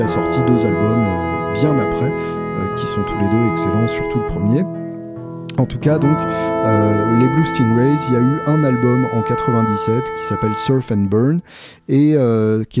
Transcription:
<<
  \new Staff \with { instrumentName = "Accordion" } { \time 4/4 \key a \minor \tempo 4 = 36 gis'2. r4 | a'1 | }
  \new Staff \with { instrumentName = "Harp" } { \clef bass \time 4/4 \key a \minor e,16 b,16 e16 b16 e16 gis16 b,16 gis16 b,16 e'16 e16 b16 e16 gis16 b,16 gis16 | <a,, e, e a c' e'>1 | }
>>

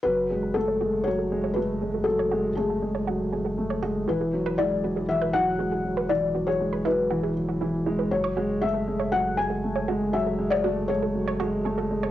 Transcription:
<<
  \new Staff \with { instrumentName = "Felt piano" } { \time 4/4 \key fis \minor \tempo 4 = 119 b'4 a'4 cis''4 b'4 | a'4 gis'2~ gis'8 r8 | b'4 d''4 e''8 fis''4. | d''8. cis''8. b'4 r4. |
cis''4 e''4 fis''8 gis''4. | e''8. d''8. cis''4 r4. | }
  \new Staff \with { instrumentName = "Synth arpeggio sound" } { \time 4/4 \key fis \minor fis'16 r16 gis'16 a'16 r16 cis''16 fis'16 r16 gis'16 a'16 r16 cis''16 fis'16 r16 gis'16 a'16 | r16 cis''16 fis'16 r16 gis'16 a'16 r16 cis''16 fis'16 r16 gis'16 a'16 r16 cis''16 fis'16 r16 | fis'16 gis'16 r16 b'16 e'16 r16 fis'16 gis'16 r16 b'16 e'16 r16 fis'16 gis'16 r16 b'16 | e'16 r16 fis'16 gis'16 r16 b'16 e'16 r16 fis'16 gis'16 r16 fis'16 e'16 r16 e'16 b'16 |
r16 cis''16 fis'16 r16 gis'16 a'16 r16 cis''16 fis'16 r16 gis'16 a'16 r16 cis''16 fis'16 r16 | gis'16 a'16 r16 cis''16 fis'16 r16 gis'16 a'16 r16 cis''16 fis'16 r16 gis'16 a'16 r16 cis''16 | }
  \new Staff \with { instrumentName = "Grand piano" } { \clef bass \time 4/4 \key fis \minor fis8 gis8 a8 gis8 fis8 gis8 a8 gis8 | fis8 gis8 a8 gis8 fis8 gis8 a8 gis8 | e8 fis8 gis8 fis8 e8 fis8 gis8 fis8 | e8 fis8 gis8 fis8 e8 fis8 e8 gis8 |
fis8 gis8 a8 gis8 fis8 gis8 a8 gis8 | fis8 gis8 a8 gis8 fis8 gis8 a8 gis8 | }
  \new Staff \with { instrumentName = "Analog synth bass" } { \clef bass \time 4/4 \key fis \minor fis,,1~ | fis,,1 | e,,1~ | e,,1 |
fis,,1~ | fis,,1 | }
>>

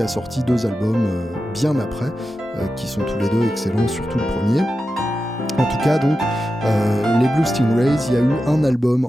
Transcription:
\new Staff \with { instrumentName = "Grand piano" } { \time 3/4 \key f \major \tempo 4 = 145 << { <c'' f''>8. d''16 <c'' e''>8 d''16 bes'16 <a' c''>4 | <f' a'>4 <a' c''>4 r8 <c'' e''>8 | <bes' d''>4 <g' c''>8 <g' bes'>8 a'16 bes'16 a'16 f'16 | g'16 a'16 bes'16 c''16 <g' bes'>4 g''16 a''16 bes''16 c'''16 |
<g'' bes''>4. <f'' a''>8 <e'' g''>8 f''16 g''16 | <f'' a''>4 <e'' g''>4 f''16 a''16 <e'' g''>8 | <d'' f''>4 e''16 c''16 d''16 bes'16 <g' c''>4 | } \\ { f,,4 <a c' f'>4 <a c' f'>4 | a,,4 <a c' f'>4 <a c' f'>4 | c,4 <g c' e'>4 <g c' e'>4 | e,4 <g c' e'>4 <g c' e'>4 |
bes,,4 <g c' e'>4 <g c' e'>4 | a,,4 <a c' f'>4 <a c' f'>4 | <bes,, g d' g'>4 <c, a c' f'>4 <c, bes c' e'>4 | } >> }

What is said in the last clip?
a sorti deux albums bien après qui sont tous les deux excellents surtout le premier en tout cas, donc, euh, les Blue Stingrays, il y a eu un album